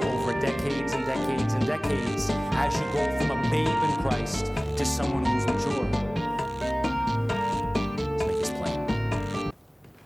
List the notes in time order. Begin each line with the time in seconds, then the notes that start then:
Already playing: G4
0.01 G1 D3 F3 A#3 D4 G4, high bongo, high conga, long guiro, maracas
0.24 D5, high bongo, high conga
0.35 D2
0.47 D4 C5, high bongo, high conga, short guiro, claves, maracas
0.58 G1
0.69 F3 A#3 D4 G4 A#4, high bongo, high conga, short guiro, maracas
0.92 A4 A#4, muted steel-string acoustic guitar stroke, high bongo, high conga, long guiro, claves, maracas
1.15 F3 A#3 D4 G4, high bongo, high conga, maracas
1.38 A1 F3 A#3 D4 G4, high bongo, high conga, short guiro, maracas
1.60 G1 G4, low bongo, high conga, short guiro, maracas
1.83 G1 D3 G3 A#3 D4 A4 A#4, high bongo, high conga, long guiro, claves, maracas
2.06 G1 A#3 D4 G4 A4, high bongo, high conga, maracas
2.17 G1
2.29 D3 G3 A#3 D4 A4, high bongo, high conga, short guiro, maracas
2.51 B1 A#3 D4 A4, high bongo, low conga, short guiro, claves, maracas
2.73 C2 C5, muted steel-string acoustic guitar stroke, high bongo, high conga, low conga, long guiro, maracas
2.96 A#3 C4 D#4 G4 A#4, high bongo, high conga, maracas
3.19 C3 D#3 A#3 C4 G4 A#4, high bongo, low bongo, high conga, short guiro, claves, maracas
3.32 C2
3.43 A#1, high conga, short guiro, maracas
3.65 G1 D3 G3 A#3 D4 A4, high bongo, high conga, long guiro, maracas
3.88 G1 A#3 D4 A4, high bongo, high conga, maracas
4.00 G1
4.10 D3 G3 A#3 D4 G4 A4, high bongo, high conga, short guiro, claves, maracas
4.33 G1 A#3 D4 A4, high bongo, high conga, short guiro, maracas
4.56 D2, muted steel-string acoustic guitar stroke, high bongo, high conga, long guiro, claves, maracas
4.79 A3 C4 D4 F#4, high bongo, high conga
5.02 D3 A3 C4 F#4, high bongo, low bongo, high conga, short guiro, maracas
5.13 D2
5.25 G#1 A#4, high conga, short guiro, maracas
5.47 G1 D3 G3 A#3 D4 A4, high bongo, high conga, long guiro, claves, maracas
5.70 G1 A#3 D4 G4 A4, high bongo, high conga, maracas
5.82 G1
5.92 D3 G3 A#3 D4 A4, high bongo, high conga, short guiro, maracas
6.15 G1 A#3 D4 A4, high bongo, low conga, short guiro, claves, maracas
6.38 C2, muted steel-string acoustic guitar stroke, high bongo, high conga, long guiro, maracas
6.61 A#3 C4 D#4 G4, high bongo, high conga
6.83 C3 D#3 A#3 C4 G4 A#4, high bongo, low bongo, high conga, short guiro, claves, maracas
6.96 C2
7.07 A1, high conga, short guiro, maracas
7.29 G1 D3 G3 A#3 D4 A4, high bongo, high conga, long guiro, maracas
7.52 G1 A#3 D4 A4, high bongo, high conga, maracas
7.63 G1
7.75 D3 G3 A#3 D4 G4 A4, high bongo, high conga, short guiro, claves, maracas
7.98 C#2 A#3 D4 A4, high bongo, high conga, short guiro, maracas
8.20 D2, muted steel-string acoustic guitar stroke, high bongo, high conga, long guiro, claves, maracas
8.43 A3 C4 D4 F#4, high bongo, high conga, maracas
8.66 C2 D3 A3 C4 F#4, high bongo, high conga, short guiro, maracas
8.88 A1 A#4, low bongo, high conga, short guiro, maracas
9.11 G1 D3 G3 A#3 D4 A4, high bongo, high conga, long guiro, claves, maracas
9.34 G1 A#3 D4 G4 A4, high bongo, high conga
9.45 G1